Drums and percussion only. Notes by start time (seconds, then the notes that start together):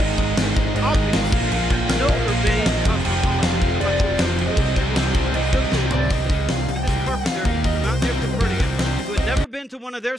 0.18 kick, crash
0.37 snare, crash
0.57 kick, crash
0.76 crash
0.94 kick, crash
1.13 snare, crash
1.32 kick, crash
1.52 crash
1.70 kick, crash
1.90 snare, crash
2.08 kick, crash
2.28 crash
2.47 kick, crash
2.66 snare, crash
2.85 kick, crash
3.05 crash
3.24 kick, crash
3.43 snare, crash
3.62 kick, crash
3.81 crash
4.00 kick, crash
4.19 snare, crash
4.39 crash
4.57 kick, crash
4.76 kick, crash
4.96 snare, crash
5.15 kick, crash
5.34 crash
5.53 kick, crash
5.72 snare
5.91 floor tom
6.10 kick, open hi-hat
6.30 kick, open hi-hat
6.49 snare, open hi-hat
6.69 open hi-hat
6.88 kick, open hi-hat
7.06 open hi-hat
7.26 snare, open hi-hat
7.36 snare
7.45 kick, open hi-hat
7.64 kick, open hi-hat
7.84 open hi-hat
8.02 snare, open hi-hat
8.22 open hi-hat
8.41 kick, open hi-hat
8.60 kick, open hi-hat
8.79 snare, open hi-hat
8.99 open hi-hat
9.18 kick, open hi-hat
9.37 kick, open hi-hat